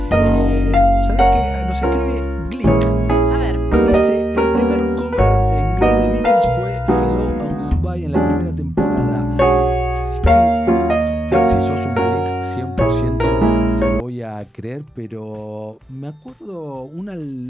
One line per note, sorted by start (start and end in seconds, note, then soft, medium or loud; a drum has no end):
0.11 1.34 F#1 medium
0.11 1.18 A#4 medium
0.11 0.71 D#5 medium
0.74 1.19 F5 medium
1.19 1.81 A#4 medium
1.19 2.42 C#5 medium
1.19 1.84 F#5 medium
1.37 2.40 C#2 medium
1.83 2.62 C#4 medium
1.83 2.62 F4 soft
1.83 2.42 A#4 medium
2.44 muted upright bass stroke soft
2.64 3.67 A#1 medium
2.64 3.04 E3 soft
2.64 3.04 G#3 soft
2.64 3.04 A#3 soft
2.64 3.04 C#4 soft
2.64 3.11 C#5 medium
2.68 3.09 E4 medium
2.68 3.08 G#4 medium
3.09 3.88 C#4 medium
3.09 3.88 E4 soft
3.09 3.74 G#4 medium
3.71 3.90 D2 medium
3.71 3.89 G3 medium
3.71 3.89 A#3 medium
3.71 3.89 B3 soft
3.71 3.89 D#4 medium
3.71 3.87 A#4 medium
3.88 5.14 D#2 medium
3.88 3.92 D5 medium
3.93 4.34 G4 medium
3.93 4.36 A#4 medium
3.93 4.37 D#5 medium
4.36 4.53 C#4 medium
4.36 5.14 G4 medium
4.36 5.16 A#4 medium
4.54 4.94 G3 soft
4.54 4.94 A#3 soft
4.54 4.94 B3 soft
4.54 4.94 C#4 medium
5.12 5.17 B4 medium
5.18 6.21 G#1 medium
5.18 6.41 F#4 medium
5.18 6.23 A#4 medium
5.18 5.78 C#5 medium
5.81 6.20 F#3 soft
5.81 6.20 A#3 soft
5.81 6.20 B3 soft
5.81 6.20 D#4 medium
5.81 6.26 D#5 medium
6.24 7.47 A#4 medium
6.24 7.47 B4 medium
6.24 7.48 F5 medium
6.24 muted upright bass stroke soft
6.44 7.25 B1 medium
6.88 7.67 F#3 medium
6.88 7.67 G#3 medium
6.88 7.68 B3 medium
6.88 7.68 D#4 medium
7.28 7.48 D#2 medium
7.50 7.70 C#2 medium
7.71 8.74 E2 medium
8.14 8.33 F#3 medium
8.14 8.33 G#3 medium
8.14 8.32 C#4 medium
8.14 8.33 D4 medium
8.77 8.96 D#2 medium
8.77 9.57 F#3 soft
8.77 9.57 G#3 soft
8.77 9.57 C#4 soft
8.77 9.57 D4 medium
8.97 10.20 B1 medium
9.39 10.21 F#4 medium
9.39 10.21 G#4 medium
9.39 10.00 C#5 loud
10.23 11.47 D#2 medium
10.23 11.34 A#4 medium
10.23 11.32 C#5 medium
10.23 10.91 F5 medium
10.67 10.86 F#3 medium
10.67 10.86 A#3 medium
10.67 10.86 C#4 medium
10.67 10.86 F4 medium
10.90 11.34 D#5 medium
11.32 12.11 F#3 medium
11.32 12.11 A#3 soft
11.32 11.97 C#4 soft
11.32 11.97 F#4 medium
11.32 11.95 A#4 medium
11.32 11.98 C#5 medium
11.32 12.11 F5 medium
11.51 12.74 F#2 medium
11.96 12.76 C#4 soft
11.96 12.76 F#4 soft
11.96 12.55 A#4 medium
12.78 14.00 A#1 medium
12.78 13.22 E4 medium
12.78 14.00 G#4 medium
12.78 12.89 C#5 medium
13.20 13.40 C#4 medium
13.20 13.40 E4 soft
13.20 13.86 A#4 medium
13.41 14.00 G#3 medium
13.41 14.00 A#3 soft
13.41 14.00 C#4 soft
13.41 14.00 E4 medium
13.82 14.00 C#5 medium